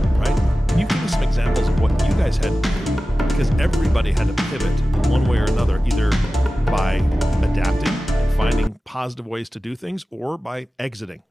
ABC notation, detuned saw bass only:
X:1
M:4/4
L:1/16
Q:"Swing 16ths" 1/4=138
K:Dm
V:1 name="Detuned saw bass" clef=bass
D,,,6 A,,, z3 D,,,3 D,,, D,,,2 | D,,,6 A,,,2 D,,, z C,, z D,,,4- | D,,,6 A,,, z3 D,,,4 C,,2 | D,,,6 A,,,2 D,,, z C,, z D,,,4- |
D,,,6 A,,, z3 D,,,3 D,,, D,,,2 |]